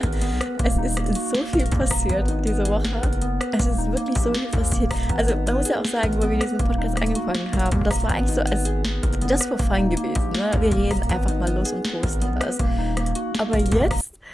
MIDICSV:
0, 0, Header, 1, 4, 480
1, 0, Start_track
1, 0, Key_signature, 5, "minor"
1, 0, Tempo, 375000
1, 760, Time_signature, 4, 2, 24, 8
1, 17933, End_track
2, 0, Start_track
2, 0, Title_t, "Clean electric guitar"
2, 0, Program_c, 0, 27
2, 0, Note_on_c, 0, 59, 87
2, 0, Note_on_c, 0, 63, 79
2, 0, Note_on_c, 0, 68, 85
2, 44, Note_on_c, 0, 70, 91
2, 263, Note_off_c, 0, 59, 0
2, 273, Note_off_c, 0, 63, 0
2, 278, Note_on_c, 0, 59, 85
2, 523, Note_on_c, 0, 71, 84
2, 758, Note_off_c, 0, 59, 0
2, 760, Note_off_c, 0, 68, 0
2, 762, Note_off_c, 0, 70, 0
2, 762, Note_off_c, 0, 71, 0
2, 763, Note_on_c, 0, 58, 94
2, 1002, Note_on_c, 0, 63, 81
2, 1224, Note_off_c, 0, 58, 0
2, 1240, Note_on_c, 0, 58, 84
2, 1482, Note_on_c, 0, 66, 79
2, 1705, Note_off_c, 0, 58, 0
2, 1721, Note_on_c, 0, 58, 81
2, 1959, Note_on_c, 0, 70, 93
2, 2183, Note_off_c, 0, 58, 0
2, 2198, Note_on_c, 0, 58, 82
2, 2201, Note_off_c, 0, 63, 0
2, 2441, Note_on_c, 0, 82, 89
2, 2680, Note_off_c, 0, 58, 0
2, 2680, Note_off_c, 0, 70, 0
2, 2681, Note_off_c, 0, 82, 0
2, 2682, Note_off_c, 0, 66, 0
2, 2686, Note_on_c, 0, 59, 88
2, 2924, Note_on_c, 0, 63, 78
2, 3144, Note_off_c, 0, 59, 0
2, 3159, Note_on_c, 0, 59, 81
2, 3392, Note_on_c, 0, 68, 83
2, 3628, Note_off_c, 0, 59, 0
2, 3643, Note_on_c, 0, 59, 93
2, 3876, Note_on_c, 0, 70, 89
2, 4106, Note_off_c, 0, 59, 0
2, 4117, Note_off_c, 0, 63, 0
2, 4122, Note_on_c, 0, 59, 87
2, 4359, Note_on_c, 0, 71, 93
2, 4593, Note_off_c, 0, 59, 0
2, 4597, Note_off_c, 0, 68, 0
2, 4598, Note_off_c, 0, 70, 0
2, 4598, Note_on_c, 0, 58, 91
2, 4600, Note_off_c, 0, 71, 0
2, 4842, Note_on_c, 0, 63, 88
2, 5066, Note_off_c, 0, 58, 0
2, 5082, Note_on_c, 0, 58, 84
2, 5315, Note_on_c, 0, 67, 79
2, 5545, Note_off_c, 0, 58, 0
2, 5560, Note_on_c, 0, 58, 93
2, 5799, Note_on_c, 0, 70, 86
2, 6023, Note_off_c, 0, 58, 0
2, 6039, Note_on_c, 0, 58, 87
2, 6042, Note_off_c, 0, 63, 0
2, 6281, Note_on_c, 0, 82, 88
2, 6515, Note_off_c, 0, 70, 0
2, 6518, Note_off_c, 0, 67, 0
2, 6520, Note_off_c, 0, 58, 0
2, 6520, Note_on_c, 0, 59, 95
2, 6521, Note_off_c, 0, 82, 0
2, 6764, Note_on_c, 0, 63, 80
2, 6990, Note_off_c, 0, 59, 0
2, 7005, Note_on_c, 0, 59, 87
2, 7240, Note_on_c, 0, 68, 83
2, 7466, Note_off_c, 0, 59, 0
2, 7482, Note_on_c, 0, 59, 91
2, 7723, Note_on_c, 0, 70, 91
2, 7945, Note_off_c, 0, 59, 0
2, 7956, Note_off_c, 0, 63, 0
2, 7961, Note_on_c, 0, 59, 87
2, 8205, Note_on_c, 0, 71, 85
2, 8438, Note_off_c, 0, 59, 0
2, 8441, Note_off_c, 0, 68, 0
2, 8442, Note_off_c, 0, 70, 0
2, 8443, Note_off_c, 0, 71, 0
2, 8443, Note_on_c, 0, 58, 97
2, 8683, Note_on_c, 0, 63, 82
2, 8904, Note_off_c, 0, 58, 0
2, 8919, Note_on_c, 0, 58, 86
2, 9162, Note_on_c, 0, 66, 81
2, 9385, Note_off_c, 0, 58, 0
2, 9400, Note_on_c, 0, 58, 88
2, 9639, Note_on_c, 0, 70, 93
2, 9862, Note_off_c, 0, 58, 0
2, 9877, Note_on_c, 0, 58, 81
2, 9882, Note_off_c, 0, 63, 0
2, 10120, Note_on_c, 0, 82, 88
2, 10359, Note_off_c, 0, 58, 0
2, 10360, Note_off_c, 0, 70, 0
2, 10360, Note_off_c, 0, 82, 0
2, 10361, Note_off_c, 0, 66, 0
2, 10365, Note_on_c, 0, 59, 90
2, 10603, Note_on_c, 0, 63, 80
2, 10824, Note_off_c, 0, 59, 0
2, 10839, Note_on_c, 0, 59, 87
2, 11073, Note_on_c, 0, 68, 81
2, 11309, Note_off_c, 0, 59, 0
2, 11324, Note_on_c, 0, 59, 94
2, 11556, Note_on_c, 0, 70, 87
2, 11786, Note_off_c, 0, 59, 0
2, 11796, Note_off_c, 0, 63, 0
2, 11802, Note_on_c, 0, 59, 89
2, 12039, Note_on_c, 0, 71, 95
2, 12272, Note_off_c, 0, 59, 0
2, 12277, Note_off_c, 0, 68, 0
2, 12277, Note_on_c, 0, 58, 92
2, 12279, Note_off_c, 0, 70, 0
2, 12280, Note_off_c, 0, 71, 0
2, 12522, Note_on_c, 0, 63, 87
2, 12746, Note_off_c, 0, 58, 0
2, 12761, Note_on_c, 0, 58, 84
2, 12995, Note_on_c, 0, 67, 82
2, 13223, Note_off_c, 0, 58, 0
2, 13238, Note_on_c, 0, 58, 99
2, 13479, Note_on_c, 0, 70, 87
2, 13702, Note_off_c, 0, 58, 0
2, 13718, Note_on_c, 0, 58, 85
2, 13721, Note_off_c, 0, 63, 0
2, 13960, Note_on_c, 0, 82, 86
2, 14194, Note_off_c, 0, 70, 0
2, 14198, Note_off_c, 0, 67, 0
2, 14199, Note_off_c, 0, 58, 0
2, 14199, Note_on_c, 0, 59, 92
2, 14200, Note_off_c, 0, 82, 0
2, 14443, Note_on_c, 0, 63, 83
2, 14670, Note_off_c, 0, 59, 0
2, 14685, Note_on_c, 0, 59, 86
2, 14919, Note_on_c, 0, 68, 84
2, 15145, Note_off_c, 0, 59, 0
2, 15160, Note_on_c, 0, 59, 87
2, 15403, Note_on_c, 0, 70, 92
2, 15624, Note_off_c, 0, 59, 0
2, 15634, Note_off_c, 0, 63, 0
2, 15639, Note_on_c, 0, 59, 85
2, 15883, Note_on_c, 0, 71, 83
2, 16119, Note_off_c, 0, 59, 0
2, 16120, Note_off_c, 0, 68, 0
2, 16122, Note_off_c, 0, 70, 0
2, 16122, Note_off_c, 0, 71, 0
2, 16124, Note_on_c, 0, 58, 95
2, 16363, Note_on_c, 0, 63, 83
2, 16585, Note_off_c, 0, 58, 0
2, 16600, Note_on_c, 0, 58, 85
2, 16841, Note_on_c, 0, 66, 83
2, 17065, Note_off_c, 0, 58, 0
2, 17081, Note_on_c, 0, 58, 87
2, 17318, Note_on_c, 0, 70, 94
2, 17543, Note_off_c, 0, 58, 0
2, 17558, Note_on_c, 0, 58, 85
2, 17562, Note_off_c, 0, 63, 0
2, 17802, Note_on_c, 0, 82, 88
2, 17933, Note_off_c, 0, 58, 0
2, 17933, Note_off_c, 0, 66, 0
2, 17933, Note_off_c, 0, 70, 0
2, 17933, Note_off_c, 0, 82, 0
2, 17933, End_track
3, 0, Start_track
3, 0, Title_t, "808-style bass"
3, 0, Program_c, 1, 38
3, 41, Note_on_c, 1, 32, 105
3, 401, Note_on_c, 1, 35, 93
3, 420, Note_off_c, 1, 32, 0
3, 515, Note_off_c, 1, 35, 0
3, 761, Note_on_c, 1, 27, 114
3, 1452, Note_off_c, 1, 27, 0
3, 1961, Note_on_c, 1, 27, 102
3, 2192, Note_off_c, 1, 27, 0
3, 2201, Note_on_c, 1, 39, 105
3, 2313, Note_off_c, 1, 39, 0
3, 2320, Note_on_c, 1, 27, 96
3, 2436, Note_off_c, 1, 27, 0
3, 2441, Note_on_c, 1, 27, 102
3, 2671, Note_off_c, 1, 27, 0
3, 2681, Note_on_c, 1, 32, 105
3, 3833, Note_off_c, 1, 32, 0
3, 3881, Note_on_c, 1, 30, 101
3, 4342, Note_off_c, 1, 30, 0
3, 4601, Note_on_c, 1, 27, 112
3, 5062, Note_off_c, 1, 27, 0
3, 5320, Note_on_c, 1, 34, 105
3, 5551, Note_off_c, 1, 34, 0
3, 5801, Note_on_c, 1, 39, 105
3, 6031, Note_off_c, 1, 39, 0
3, 6040, Note_on_c, 1, 27, 107
3, 6271, Note_off_c, 1, 27, 0
3, 6281, Note_on_c, 1, 27, 106
3, 6511, Note_off_c, 1, 27, 0
3, 6521, Note_on_c, 1, 32, 107
3, 7212, Note_off_c, 1, 32, 0
3, 7721, Note_on_c, 1, 32, 101
3, 8080, Note_on_c, 1, 35, 100
3, 8099, Note_off_c, 1, 32, 0
3, 8194, Note_off_c, 1, 35, 0
3, 8441, Note_on_c, 1, 27, 110
3, 9132, Note_off_c, 1, 27, 0
3, 9641, Note_on_c, 1, 27, 99
3, 9871, Note_off_c, 1, 27, 0
3, 9880, Note_on_c, 1, 39, 110
3, 9992, Note_off_c, 1, 39, 0
3, 10000, Note_on_c, 1, 27, 97
3, 10113, Note_off_c, 1, 27, 0
3, 10120, Note_on_c, 1, 27, 109
3, 10351, Note_off_c, 1, 27, 0
3, 10361, Note_on_c, 1, 32, 109
3, 11513, Note_off_c, 1, 32, 0
3, 11562, Note_on_c, 1, 30, 100
3, 12022, Note_off_c, 1, 30, 0
3, 12281, Note_on_c, 1, 27, 113
3, 12742, Note_off_c, 1, 27, 0
3, 13000, Note_on_c, 1, 34, 105
3, 13231, Note_off_c, 1, 34, 0
3, 13481, Note_on_c, 1, 39, 101
3, 13712, Note_off_c, 1, 39, 0
3, 13721, Note_on_c, 1, 27, 107
3, 13951, Note_off_c, 1, 27, 0
3, 13961, Note_on_c, 1, 27, 110
3, 14191, Note_off_c, 1, 27, 0
3, 14201, Note_on_c, 1, 32, 107
3, 14892, Note_off_c, 1, 32, 0
3, 15402, Note_on_c, 1, 32, 106
3, 15761, Note_on_c, 1, 35, 95
3, 15780, Note_off_c, 1, 32, 0
3, 15875, Note_off_c, 1, 35, 0
3, 16121, Note_on_c, 1, 27, 112
3, 16812, Note_off_c, 1, 27, 0
3, 17321, Note_on_c, 1, 27, 105
3, 17552, Note_off_c, 1, 27, 0
3, 17561, Note_on_c, 1, 39, 105
3, 17673, Note_off_c, 1, 39, 0
3, 17681, Note_on_c, 1, 27, 100
3, 17793, Note_off_c, 1, 27, 0
3, 17801, Note_on_c, 1, 27, 107
3, 17933, Note_off_c, 1, 27, 0
3, 17933, End_track
4, 0, Start_track
4, 0, Title_t, "Drums"
4, 40, Note_on_c, 9, 42, 78
4, 41, Note_on_c, 9, 36, 97
4, 161, Note_off_c, 9, 42, 0
4, 161, Note_on_c, 9, 42, 43
4, 169, Note_off_c, 9, 36, 0
4, 275, Note_off_c, 9, 42, 0
4, 275, Note_on_c, 9, 42, 79
4, 403, Note_off_c, 9, 42, 0
4, 521, Note_on_c, 9, 37, 91
4, 526, Note_on_c, 9, 42, 69
4, 649, Note_off_c, 9, 37, 0
4, 654, Note_off_c, 9, 42, 0
4, 759, Note_on_c, 9, 42, 78
4, 761, Note_on_c, 9, 36, 106
4, 887, Note_off_c, 9, 42, 0
4, 889, Note_off_c, 9, 36, 0
4, 1240, Note_on_c, 9, 37, 65
4, 1241, Note_on_c, 9, 42, 69
4, 1360, Note_off_c, 9, 42, 0
4, 1360, Note_on_c, 9, 42, 41
4, 1368, Note_off_c, 9, 37, 0
4, 1475, Note_off_c, 9, 42, 0
4, 1475, Note_on_c, 9, 42, 86
4, 1603, Note_off_c, 9, 42, 0
4, 1722, Note_on_c, 9, 38, 124
4, 1724, Note_on_c, 9, 42, 83
4, 1850, Note_off_c, 9, 38, 0
4, 1852, Note_off_c, 9, 42, 0
4, 1961, Note_on_c, 9, 36, 95
4, 1961, Note_on_c, 9, 42, 65
4, 2041, Note_off_c, 9, 42, 0
4, 2041, Note_on_c, 9, 42, 66
4, 2089, Note_off_c, 9, 36, 0
4, 2121, Note_off_c, 9, 42, 0
4, 2121, Note_on_c, 9, 42, 62
4, 2195, Note_off_c, 9, 42, 0
4, 2195, Note_on_c, 9, 42, 76
4, 2201, Note_on_c, 9, 36, 99
4, 2321, Note_off_c, 9, 36, 0
4, 2321, Note_on_c, 9, 36, 96
4, 2323, Note_off_c, 9, 42, 0
4, 2441, Note_off_c, 9, 36, 0
4, 2441, Note_on_c, 9, 36, 99
4, 2441, Note_on_c, 9, 42, 58
4, 2442, Note_on_c, 9, 37, 91
4, 2447, Note_on_c, 9, 46, 74
4, 2561, Note_off_c, 9, 42, 0
4, 2561, Note_on_c, 9, 42, 58
4, 2569, Note_off_c, 9, 36, 0
4, 2570, Note_off_c, 9, 37, 0
4, 2575, Note_off_c, 9, 46, 0
4, 2680, Note_off_c, 9, 42, 0
4, 2680, Note_on_c, 9, 42, 79
4, 2681, Note_on_c, 9, 36, 105
4, 2808, Note_off_c, 9, 42, 0
4, 2809, Note_off_c, 9, 36, 0
4, 2920, Note_on_c, 9, 42, 81
4, 3048, Note_off_c, 9, 42, 0
4, 3162, Note_on_c, 9, 42, 73
4, 3290, Note_off_c, 9, 42, 0
4, 3395, Note_on_c, 9, 42, 90
4, 3523, Note_off_c, 9, 42, 0
4, 3642, Note_on_c, 9, 38, 119
4, 3644, Note_on_c, 9, 42, 82
4, 3770, Note_off_c, 9, 38, 0
4, 3772, Note_off_c, 9, 42, 0
4, 3881, Note_on_c, 9, 36, 96
4, 3881, Note_on_c, 9, 42, 81
4, 4001, Note_off_c, 9, 42, 0
4, 4001, Note_on_c, 9, 42, 44
4, 4009, Note_off_c, 9, 36, 0
4, 4116, Note_off_c, 9, 42, 0
4, 4116, Note_on_c, 9, 42, 79
4, 4244, Note_off_c, 9, 42, 0
4, 4361, Note_on_c, 9, 37, 89
4, 4367, Note_on_c, 9, 42, 67
4, 4489, Note_off_c, 9, 37, 0
4, 4495, Note_off_c, 9, 42, 0
4, 4600, Note_on_c, 9, 42, 77
4, 4601, Note_on_c, 9, 36, 104
4, 4728, Note_off_c, 9, 42, 0
4, 4729, Note_off_c, 9, 36, 0
4, 5082, Note_on_c, 9, 42, 67
4, 5210, Note_off_c, 9, 42, 0
4, 5315, Note_on_c, 9, 42, 89
4, 5320, Note_on_c, 9, 36, 101
4, 5443, Note_off_c, 9, 42, 0
4, 5448, Note_off_c, 9, 36, 0
4, 5561, Note_on_c, 9, 38, 124
4, 5564, Note_on_c, 9, 42, 83
4, 5689, Note_off_c, 9, 38, 0
4, 5692, Note_off_c, 9, 42, 0
4, 5793, Note_on_c, 9, 42, 78
4, 5801, Note_on_c, 9, 36, 93
4, 5921, Note_off_c, 9, 42, 0
4, 5929, Note_off_c, 9, 36, 0
4, 6035, Note_on_c, 9, 42, 77
4, 6040, Note_on_c, 9, 36, 98
4, 6163, Note_off_c, 9, 42, 0
4, 6168, Note_off_c, 9, 36, 0
4, 6280, Note_on_c, 9, 42, 59
4, 6281, Note_on_c, 9, 36, 98
4, 6281, Note_on_c, 9, 37, 93
4, 6286, Note_on_c, 9, 46, 76
4, 6361, Note_off_c, 9, 42, 0
4, 6361, Note_on_c, 9, 42, 59
4, 6409, Note_off_c, 9, 36, 0
4, 6409, Note_off_c, 9, 37, 0
4, 6414, Note_off_c, 9, 46, 0
4, 6441, Note_off_c, 9, 42, 0
4, 6441, Note_on_c, 9, 42, 58
4, 6520, Note_off_c, 9, 42, 0
4, 6520, Note_on_c, 9, 42, 82
4, 6521, Note_on_c, 9, 36, 103
4, 6648, Note_off_c, 9, 42, 0
4, 6649, Note_off_c, 9, 36, 0
4, 6760, Note_on_c, 9, 42, 81
4, 6888, Note_off_c, 9, 42, 0
4, 7002, Note_on_c, 9, 42, 71
4, 7130, Note_off_c, 9, 42, 0
4, 7235, Note_on_c, 9, 42, 88
4, 7363, Note_off_c, 9, 42, 0
4, 7482, Note_on_c, 9, 38, 119
4, 7484, Note_on_c, 9, 42, 85
4, 7610, Note_off_c, 9, 38, 0
4, 7612, Note_off_c, 9, 42, 0
4, 7721, Note_on_c, 9, 36, 98
4, 7721, Note_on_c, 9, 42, 80
4, 7841, Note_off_c, 9, 42, 0
4, 7841, Note_on_c, 9, 42, 43
4, 7849, Note_off_c, 9, 36, 0
4, 7955, Note_off_c, 9, 42, 0
4, 7955, Note_on_c, 9, 42, 78
4, 8083, Note_off_c, 9, 42, 0
4, 8201, Note_on_c, 9, 37, 92
4, 8207, Note_on_c, 9, 42, 69
4, 8329, Note_off_c, 9, 37, 0
4, 8335, Note_off_c, 9, 42, 0
4, 8440, Note_on_c, 9, 42, 78
4, 8441, Note_on_c, 9, 36, 107
4, 8568, Note_off_c, 9, 42, 0
4, 8569, Note_off_c, 9, 36, 0
4, 8921, Note_on_c, 9, 37, 64
4, 8921, Note_on_c, 9, 42, 69
4, 9041, Note_off_c, 9, 42, 0
4, 9041, Note_on_c, 9, 42, 41
4, 9049, Note_off_c, 9, 37, 0
4, 9155, Note_off_c, 9, 42, 0
4, 9155, Note_on_c, 9, 42, 88
4, 9283, Note_off_c, 9, 42, 0
4, 9402, Note_on_c, 9, 38, 123
4, 9404, Note_on_c, 9, 42, 83
4, 9530, Note_off_c, 9, 38, 0
4, 9532, Note_off_c, 9, 42, 0
4, 9640, Note_on_c, 9, 42, 66
4, 9641, Note_on_c, 9, 36, 95
4, 9720, Note_off_c, 9, 42, 0
4, 9720, Note_on_c, 9, 42, 65
4, 9769, Note_off_c, 9, 36, 0
4, 9800, Note_off_c, 9, 42, 0
4, 9800, Note_on_c, 9, 42, 60
4, 9875, Note_off_c, 9, 42, 0
4, 9875, Note_on_c, 9, 42, 77
4, 9880, Note_on_c, 9, 36, 97
4, 10000, Note_off_c, 9, 36, 0
4, 10000, Note_on_c, 9, 36, 101
4, 10003, Note_off_c, 9, 42, 0
4, 10120, Note_off_c, 9, 36, 0
4, 10120, Note_on_c, 9, 36, 100
4, 10120, Note_on_c, 9, 37, 92
4, 10120, Note_on_c, 9, 42, 60
4, 10126, Note_on_c, 9, 46, 75
4, 10241, Note_off_c, 9, 42, 0
4, 10241, Note_on_c, 9, 42, 58
4, 10248, Note_off_c, 9, 36, 0
4, 10248, Note_off_c, 9, 37, 0
4, 10254, Note_off_c, 9, 46, 0
4, 10360, Note_off_c, 9, 42, 0
4, 10360, Note_on_c, 9, 42, 77
4, 10361, Note_on_c, 9, 36, 101
4, 10488, Note_off_c, 9, 42, 0
4, 10489, Note_off_c, 9, 36, 0
4, 10600, Note_on_c, 9, 42, 82
4, 10728, Note_off_c, 9, 42, 0
4, 10842, Note_on_c, 9, 42, 72
4, 10970, Note_off_c, 9, 42, 0
4, 11075, Note_on_c, 9, 42, 91
4, 11203, Note_off_c, 9, 42, 0
4, 11322, Note_on_c, 9, 38, 125
4, 11324, Note_on_c, 9, 42, 88
4, 11450, Note_off_c, 9, 38, 0
4, 11452, Note_off_c, 9, 42, 0
4, 11561, Note_on_c, 9, 36, 96
4, 11561, Note_on_c, 9, 42, 80
4, 11681, Note_off_c, 9, 42, 0
4, 11681, Note_on_c, 9, 42, 44
4, 11689, Note_off_c, 9, 36, 0
4, 11795, Note_off_c, 9, 42, 0
4, 11795, Note_on_c, 9, 42, 77
4, 11923, Note_off_c, 9, 42, 0
4, 12041, Note_on_c, 9, 37, 89
4, 12047, Note_on_c, 9, 42, 68
4, 12169, Note_off_c, 9, 37, 0
4, 12175, Note_off_c, 9, 42, 0
4, 12279, Note_on_c, 9, 42, 80
4, 12281, Note_on_c, 9, 36, 104
4, 12407, Note_off_c, 9, 42, 0
4, 12409, Note_off_c, 9, 36, 0
4, 12761, Note_on_c, 9, 42, 69
4, 12889, Note_off_c, 9, 42, 0
4, 12995, Note_on_c, 9, 42, 91
4, 13000, Note_on_c, 9, 36, 98
4, 13123, Note_off_c, 9, 42, 0
4, 13128, Note_off_c, 9, 36, 0
4, 13241, Note_on_c, 9, 38, 124
4, 13243, Note_on_c, 9, 42, 86
4, 13369, Note_off_c, 9, 38, 0
4, 13371, Note_off_c, 9, 42, 0
4, 13473, Note_on_c, 9, 42, 78
4, 13481, Note_on_c, 9, 36, 96
4, 13601, Note_off_c, 9, 42, 0
4, 13609, Note_off_c, 9, 36, 0
4, 13715, Note_on_c, 9, 42, 78
4, 13721, Note_on_c, 9, 36, 100
4, 13843, Note_off_c, 9, 42, 0
4, 13849, Note_off_c, 9, 36, 0
4, 13961, Note_on_c, 9, 36, 101
4, 13961, Note_on_c, 9, 37, 89
4, 13961, Note_on_c, 9, 42, 59
4, 13967, Note_on_c, 9, 46, 74
4, 14041, Note_off_c, 9, 42, 0
4, 14041, Note_on_c, 9, 42, 59
4, 14089, Note_off_c, 9, 36, 0
4, 14089, Note_off_c, 9, 37, 0
4, 14095, Note_off_c, 9, 46, 0
4, 14120, Note_off_c, 9, 42, 0
4, 14120, Note_on_c, 9, 42, 56
4, 14200, Note_off_c, 9, 42, 0
4, 14200, Note_on_c, 9, 42, 79
4, 14201, Note_on_c, 9, 36, 106
4, 14328, Note_off_c, 9, 42, 0
4, 14329, Note_off_c, 9, 36, 0
4, 14441, Note_on_c, 9, 42, 79
4, 14569, Note_off_c, 9, 42, 0
4, 14682, Note_on_c, 9, 42, 70
4, 14810, Note_off_c, 9, 42, 0
4, 14916, Note_on_c, 9, 42, 89
4, 15044, Note_off_c, 9, 42, 0
4, 15162, Note_on_c, 9, 38, 122
4, 15164, Note_on_c, 9, 42, 83
4, 15290, Note_off_c, 9, 38, 0
4, 15292, Note_off_c, 9, 42, 0
4, 15401, Note_on_c, 9, 42, 78
4, 15402, Note_on_c, 9, 36, 96
4, 15521, Note_off_c, 9, 42, 0
4, 15521, Note_on_c, 9, 42, 45
4, 15530, Note_off_c, 9, 36, 0
4, 15635, Note_off_c, 9, 42, 0
4, 15635, Note_on_c, 9, 42, 79
4, 15763, Note_off_c, 9, 42, 0
4, 15881, Note_on_c, 9, 37, 90
4, 15887, Note_on_c, 9, 42, 69
4, 16009, Note_off_c, 9, 37, 0
4, 16015, Note_off_c, 9, 42, 0
4, 16120, Note_on_c, 9, 42, 81
4, 16121, Note_on_c, 9, 36, 102
4, 16248, Note_off_c, 9, 42, 0
4, 16249, Note_off_c, 9, 36, 0
4, 16601, Note_on_c, 9, 37, 61
4, 16601, Note_on_c, 9, 42, 70
4, 16721, Note_off_c, 9, 42, 0
4, 16721, Note_on_c, 9, 42, 42
4, 16729, Note_off_c, 9, 37, 0
4, 16836, Note_off_c, 9, 42, 0
4, 16836, Note_on_c, 9, 42, 90
4, 16964, Note_off_c, 9, 42, 0
4, 17082, Note_on_c, 9, 38, 124
4, 17084, Note_on_c, 9, 42, 84
4, 17210, Note_off_c, 9, 38, 0
4, 17212, Note_off_c, 9, 42, 0
4, 17321, Note_on_c, 9, 36, 98
4, 17321, Note_on_c, 9, 42, 69
4, 17401, Note_off_c, 9, 42, 0
4, 17401, Note_on_c, 9, 42, 66
4, 17449, Note_off_c, 9, 36, 0
4, 17481, Note_off_c, 9, 42, 0
4, 17481, Note_on_c, 9, 42, 64
4, 17555, Note_off_c, 9, 42, 0
4, 17555, Note_on_c, 9, 42, 79
4, 17561, Note_on_c, 9, 36, 95
4, 17681, Note_off_c, 9, 36, 0
4, 17681, Note_on_c, 9, 36, 98
4, 17683, Note_off_c, 9, 42, 0
4, 17801, Note_off_c, 9, 36, 0
4, 17801, Note_on_c, 9, 36, 101
4, 17801, Note_on_c, 9, 37, 93
4, 17801, Note_on_c, 9, 42, 59
4, 17807, Note_on_c, 9, 46, 73
4, 17929, Note_off_c, 9, 36, 0
4, 17929, Note_off_c, 9, 37, 0
4, 17929, Note_off_c, 9, 42, 0
4, 17933, Note_off_c, 9, 46, 0
4, 17933, End_track
0, 0, End_of_file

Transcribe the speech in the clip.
es ist so viel passiert diese Woche. Es ist wirklich so viel passiert. Also man muss ja auch sagen, wo wir diesen Podcast angefangen haben, das war eigentlich so als just for fun gewesen. Ne? Wir reden einfach mal los und posten das. Aber jetzt,